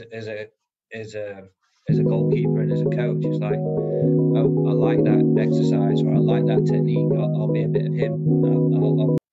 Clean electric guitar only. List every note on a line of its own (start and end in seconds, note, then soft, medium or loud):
2.06 2.15 D#4 medium
2.06 2.15 B4 medium
2.18 2.29 D#4 medium
2.18 2.29 B4 medium
2.45 2.56 B3 medium
2.45 2.55 G#4 medium
2.71 2.82 D#4 medium
2.71 2.82 B4 medium
2.86 2.95 F4 soft
2.86 2.95 C#5 medium
2.98 3.09 F#4 medium
2.98 3.09 D#5 medium
3.24 3.36 D#4 medium
3.24 3.35 B4 medium
3.77 3.89 F4 medium
3.77 3.88 C#5 medium
4.19 4.28 D#4 medium
4.19 4.27 B4 medium
4.30 4.42 D#4 medium
4.30 4.41 B4 medium
4.57 4.68 B3 medium
4.57 4.68 G#4 medium
4.84 4.95 D#4 medium
4.84 4.94 B4 medium
4.98 5.07 F4 medium
4.98 5.07 C#5 medium
5.10 5.21 F#4 medium
5.10 5.21 D#5 medium
5.37 5.48 C#4 medium
5.37 5.47 A#4 medium
5.51 5.61 F4 medium
5.51 5.60 C#5 medium
5.63 5.74 C#4 medium
5.63 5.74 A#4 medium
5.90 6.01 B3 medium
5.90 6.01 G#4 medium
6.31 6.40 D#4 medium
6.31 6.40 B4 medium
6.43 6.54 D#4 medium
6.43 6.54 B4 medium
6.69 6.81 B3 medium
6.69 6.80 G#4 medium
6.96 7.07 D#4 medium
6.96 7.07 B4 medium
7.11 7.20 F4 soft
7.11 7.19 C#5 medium
7.22 7.34 F#4 medium
7.22 7.33 D#5 medium
7.49 7.60 D#4 medium
7.49 7.60 B4 medium
8.02 8.13 F4 medium
8.02 8.13 C#5 medium
8.43 8.53 D#4 medium
8.43 8.52 B4 medium
8.55 8.67 D#4 medium
8.55 8.66 B4 medium
8.82 8.93 B3 medium
8.82 8.93 G#4 medium
9.08 9.18 D#4 medium
9.08 9.18 B4 medium